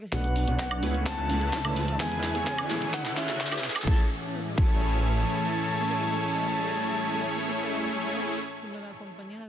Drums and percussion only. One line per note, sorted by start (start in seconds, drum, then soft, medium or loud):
0.12 kick loud
0.12 snare soft
0.12 closed hi-hat medium
0.24 closed hi-hat soft
0.36 open hi-hat loud
0.48 closed hi-hat medium
0.59 kick loud
0.59 snare medium
0.59 closed hi-hat medium
0.71 closed hi-hat soft
0.71 high woodblock medium
0.83 open hi-hat loud
0.94 closed hi-hat medium
1.06 kick loud
1.06 snare medium
1.06 closed hi-hat medium
1.18 closed hi-hat soft
1.30 open hi-hat loud
1.41 closed hi-hat soft
1.53 kick loud
1.53 snare medium
1.53 closed hi-hat medium
1.65 closed hi-hat soft
1.65 high woodblock medium
1.76 open hi-hat loud
1.88 closed hi-hat medium
2.00 kick loud
2.00 snare medium
2.00 closed hi-hat medium
2.12 closed hi-hat soft
2.23 snare medium
2.23 open hi-hat loud
2.35 closed hi-hat soft
2.47 kick loud
2.47 snare medium
2.47 closed hi-hat medium
2.58 closed hi-hat soft
2.58 high woodblock medium
2.70 snare medium
2.70 open hi-hat loud
2.82 closed hi-hat medium
2.94 kick loud
2.94 snare medium
2.94 closed hi-hat medium
3.05 snare medium
3.05 closed hi-hat soft
3.17 snare loud
3.17 open hi-hat loud
3.29 snare medium
3.29 closed hi-hat soft
3.40 kick loud
3.40 snare loud
3.40 closed hi-hat medium
3.46 snare loud
3.52 snare medium
3.52 closed hi-hat soft
3.52 high woodblock medium
3.58 snare medium
3.64 snare loud
3.64 open hi-hat loud
3.70 snare loud
3.76 snare medium
3.76 closed hi-hat medium
3.76 high woodblock medium
3.82 snare loud
3.87 kick loud
4.58 kick loud